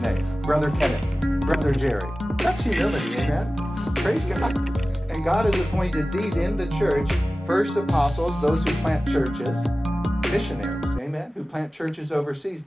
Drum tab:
CC |--------|--------|--------|--------|
HH |x-xxxxxx|xxxxx-xx|x-xoxxxx|xxxxx-xx|
SD |----o---|----o---|----o---|----o---|
BD |--------|--------|--------|--------|

CC |--------|x-------|--------|
HH |x-xx----|xxxxxxxx|xxxxxxxx|
SD |----o---|----o---|----o---|
BD |----o---|--------|--------|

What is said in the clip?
name. Brother Kenneth, Brother Jerry. That's humility, amen. Praise God. And God has appointed these in the church first apostles, those who plant churches, missionaries, amen, who plant churches overseas.